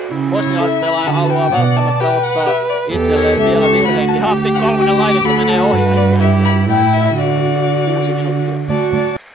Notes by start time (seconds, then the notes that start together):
Already playing: F#4
0.11 C#3 E4
0.35 C#5
0.58 A4 E5
0.83 B5
1.06 D3 F#4 A5
1.30 G5
1.53 B2 D5 F#5
1.77 A5
2.00 G4 B4 G5
2.23 F#5
2.46 G4 E5
2.69 D5
2.92 E2 G4 A4
3.16 C#5
3.37 C#2 G4 A4 E5
3.61 C#6
3.84 D2 F#4 B5
4.08 A5
4.31 D2 G4
4.55 F#5
4.78 G4 G5
5.01 D6
5.24 D2 F#4 A4 B5
5.49 A5
5.72 G2 B4
5.96 D5
6.20 E4 G4 E5
6.45 B5
6.68 A2 E4 G5
6.93 E5
7.18 D3 F#4 D5
8.69 D2 F#4 D5 A5
8.93 D2 D5 A5